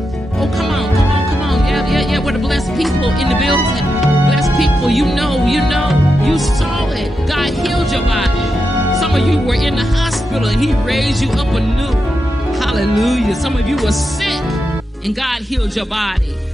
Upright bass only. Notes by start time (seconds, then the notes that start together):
0.11 C#2
0.30 F#2
0.70 F#2
0.91 F#2
1.30 C#2
1.50 D2
1.88 D2
2.08 D2
2.46 C2
2.65 B1
3.06 B1
3.24 B1
3.64 G#2
3.82 C#2
4.23 C#2
4.42 C#2
4.82 G#1
5.01 B1
5.40 B1
5.59 B1
5.98 F#2
6.18 G#1
6.57 G#1
6.78 G#1
7.16 D#2
7.36 C#2
7.75 C#2
7.94 C#2
8.33 G#1
8.51 F#2
8.92 F#2
9.11 F#2
9.51 A#1
9.70 A1
10.30 A1
10.89 A1
11.47 A1
12.05 C#2
12.65 C#2
13.23 D2
13.83 D2
14.41 C#2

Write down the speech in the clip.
Oh, come on, come on, come on. Yeah, yeah, yeah. We're the blessed people in the building. Blessed people. You know, you know, you saw it. God healed your body. Some of you were in the hospital and He raised you up anew. Hallelujah. Some of you were sick and God healed your body.